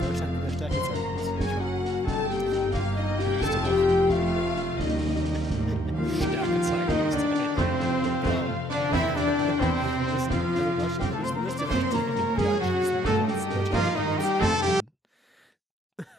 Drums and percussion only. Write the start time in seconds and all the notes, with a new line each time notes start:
0.02 concert bass drum, snare
0.48 snare
0.71 concert bass drum, snare, crash
0.94 snare
1.17 snare
1.40 concert bass drum, snare
1.85 snare
2.07 concert bass drum, snare
2.31 snare
2.52 snare
2.74 concert bass drum, snare
3.19 snare
3.41 concert bass drum, snare
3.64 snare
3.88 snare
4.10 concert bass drum, snare
4.56 snare
4.80 concert bass drum, snare
5.51 concert bass drum, snare
6.21 concert bass drum, snare, crash
6.43 snare
6.66 snare
6.89 concert bass drum, snare
7.34 snare
7.58 concert bass drum, snare
7.80 snare
8.03 snare
8.25 concert bass drum, snare
8.71 snare
8.94 concert bass drum, snare, crash
9.16 snare
9.38 snare
9.61 concert bass drum, snare
10.07 snare
10.31 concert bass drum, snare
10.55 snare
10.78 snare
11.02 concert bass drum, snare
11.48 snare
11.71 concert bass drum, snare, crash
11.93 snare
12.16 snare
12.38 concert bass drum, snare
12.83 snare
13.05 concert bass drum, snare
13.28 snare
13.50 snare
13.73 concert bass drum, snare
14.19 snare
14.42 concert bass drum, snare, crash
14.64 snare